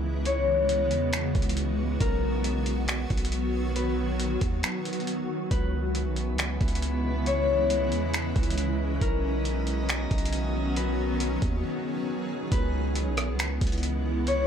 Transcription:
0.00 0.93 C#2 medium
0.00 1.97 C#3 medium
0.00 1.97 E3 medium
0.00 1.97 G#3 medium
0.00 5.47 B3 medium
0.00 0.24 E4 medium
0.00 0.55 B4 loud
0.25 5.47 F#4 loud
0.25 2.17 C#5 loud
0.25 closed hi-hat medium
0.69 closed hi-hat medium
0.91 1.33 E2 loud
0.91 closed hi-hat medium
1.13 finger snap loud
1.13 closed hi-hat medium
1.35 1.98 C#2 medium
1.35 kick medium
1.35 closed hi-hat soft
1.42 closed hi-hat medium
1.49 closed hi-hat medium
1.57 closed hi-hat medium
2.00 3.06 B1 loud
2.00 5.47 D#3 medium
2.00 5.47 F#3 medium
2.00 3.82 A#4 loud
2.00 kick loud
2.00 closed hi-hat medium
2.44 closed hi-hat medium
2.66 closed hi-hat medium
2.88 finger snap loud
2.88 closed hi-hat medium
3.10 4.38 B1 medium
3.10 kick medium
3.10 closed hi-hat soft
3.17 closed hi-hat medium
3.25 closed hi-hat medium
3.32 closed hi-hat medium
3.76 5.51 B4 medium
3.76 closed hi-hat medium
4.20 closed hi-hat medium
4.41 4.63 D#2 loud
4.41 kick medium
4.41 closed hi-hat medium
4.63 finger snap loud
4.63 closed hi-hat medium
4.85 closed hi-hat medium
4.93 closed hi-hat medium
5.00 closed hi-hat soft
5.07 closed hi-hat medium
5.51 6.07 C#2 loud
5.51 8.98 C#3 medium
5.51 8.98 E3 medium
5.51 8.98 G#3 medium
5.51 7.25 B3 medium
5.51 8.98 C#4 medium
5.51 8.98 E4 medium
5.51 8.98 B4 medium
5.51 7.56 B4 loud
5.51 8.98 E5 medium
5.51 kick loud
5.51 closed hi-hat medium
5.95 closed hi-hat medium
6.06 6.35 B1 loud
6.16 closed hi-hat medium
6.33 6.59 C#2 loud
6.38 finger snap loud
6.38 closed hi-hat medium
6.61 7.93 C#2 loud
6.61 kick medium
6.61 closed hi-hat soft
6.68 closed hi-hat medium
6.75 closed hi-hat medium
6.82 closed hi-hat medium
7.26 12.48 C#4 medium
7.26 9.18 C#5 loud
7.26 closed hi-hat medium
7.70 closed hi-hat medium
7.92 8.33 E2 loud
7.92 closed hi-hat medium
8.14 finger snap loud
8.14 closed hi-hat medium
8.36 8.99 C#2 medium
8.36 kick medium
8.36 closed hi-hat soft
8.43 closed hi-hat medium
8.50 closed hi-hat medium
8.58 closed hi-hat medium
9.01 10.07 B1 loud
9.01 12.48 D#3 medium
9.01 12.48 F#3 medium
9.01 12.48 B3 medium
9.01 10.75 F#4 loud
9.01 10.83 A#4 loud
9.01 12.48 D#5 loud
9.01 12.48 A#5 medium
9.01 kick loud
9.01 closed hi-hat medium
9.45 closed hi-hat medium
9.67 closed hi-hat medium
9.89 finger snap loud
9.89 closed hi-hat medium
10.11 11.38 B1 loud
10.11 kick loud
10.11 closed hi-hat soft
10.18 closed hi-hat medium
10.25 closed hi-hat medium
10.33 closed hi-hat medium
10.76 12.50 G#4 medium
10.76 12.52 B4 medium
10.76 closed hi-hat medium
11.20 closed hi-hat medium
11.42 11.63 D#2 loud
11.42 kick medium
11.42 closed hi-hat medium
12.52 13.08 C#2 loud
12.52 14.47 C#3 medium
12.52 14.47 E3 medium
12.52 14.47 G#3 medium
12.52 14.25 B3 medium
12.52 14.47 E4 medium
12.52 14.47 B4 loud
12.52 kick loud
12.52 closed hi-hat medium
12.95 closed hi-hat medium
13.06 13.35 B1 medium
13.17 cross-stick medium
13.17 closed hi-hat medium
13.34 13.60 C#2 loud
13.39 finger snap loud
13.39 closed hi-hat medium
13.61 14.47 C#2 loud
13.61 kick loud
13.61 closed hi-hat medium
13.67 closed hi-hat medium
13.72 closed hi-hat medium
13.78 closed hi-hat soft
13.83 closed hi-hat medium
14.27 14.47 C#5 loud
14.27 closed hi-hat medium

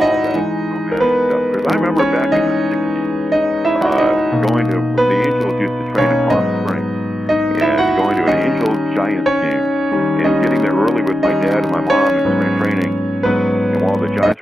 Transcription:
0.00 0.31 G#2 soft
0.00 0.32 F#3 soft
0.00 0.32 B3 medium
0.00 0.03 D#4 medium
0.00 0.33 D#4 medium
0.00 0.38 E4 medium
0.00 0.37 F#4 medium
0.00 0.37 D5 medium
0.00 0.96 D#5 loud
0.00 0.37 E5 medium
0.00 0.38 F#5 medium
0.34 1.29 E3 soft
0.34 1.30 G#3 soft
0.34 1.30 D#4 medium
0.92 1.00 A#4 medium
1.00 1.96 B3 medium
1.00 2.03 B4 medium
1.67 1.97 E3 soft
1.67 1.97 G#3 soft
1.67 1.97 D#4 soft
1.99 2.31 C#4 medium
1.99 2.34 C#5 medium
2.31 4.27 E3 soft
2.31 4.28 G#3 soft
2.31 3.28 D#4 medium
2.31 3.30 D#5 medium
3.32 3.64 D#4 medium
3.32 3.66 D#5 medium
3.65 3.81 E4 medium
3.65 3.82 E5 medium
3.81 3.98 F#4 medium
3.81 3.99 F#5 medium
3.98 4.31 D#4 medium
3.98 5.01 D#5 medium
4.32 4.76 B2 soft
4.32 4.76 A#3 soft
4.32 4.76 D#4 soft
4.98 5.94 B3 medium
4.98 6.00 B4 medium
5.98 6.27 B2 soft
5.98 6.28 A#3 soft
5.98 6.29 C#4 medium
5.98 6.28 D#4 soft
5.98 6.28 C#5 medium
6.30 8.23 G#2 medium
6.30 8.23 F#3 soft
6.30 8.24 B3 medium
6.30 7.25 D#4 medium
6.30 7.27 D#5 medium
7.29 7.60 D#4 medium
7.29 7.63 D#5 medium
7.61 7.77 E4 medium
7.61 7.78 E5 medium
7.78 8.24 F#4 medium
7.78 8.29 F#5 loud
8.27 8.71 D#3 soft
8.27 8.72 G3 soft
8.27 8.72 C#4 medium
8.27 9.23 D#4 medium
8.27 9.29 D#5 medium
9.26 9.91 C#4 medium
9.26 10.28 C#5 medium
9.92 10.22 D#3 soft
9.92 10.22 G3 soft
9.92 10.22 C#4 medium
10.24 11.20 D#3 soft
10.24 11.21 G3 soft
10.24 11.21 C#4 medium
10.24 11.24 D#4 medium
10.24 11.21 D#5 medium
11.23 11.54 D#3 soft
11.23 11.55 G3 soft
11.23 11.55 C#4 medium
11.23 11.88 D#4 medium
11.23 11.92 D#5 medium
11.90 13.21 C#4 medium
11.90 13.28 C#5 loud
12.24 13.20 G#2 soft
12.24 13.21 F#3 soft
12.24 13.21 B3 medium
13.23 13.55 G#2 soft
13.23 13.55 F#3 soft
13.23 14.21 B3 medium
13.23 14.20 B4 medium
14.23 14.32 G#2 soft
14.23 14.32 F#3 soft
14.23 14.32 B3 medium
14.23 14.32 D#4 medium
14.23 14.32 D#5 medium

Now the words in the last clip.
all that romantic stuff. Because I remember back in the 60s, uh, going to the Angels used to train in Palm Springs and going to an Angels Giants game and getting there early with my dad and my mom in spring training. And while the Giants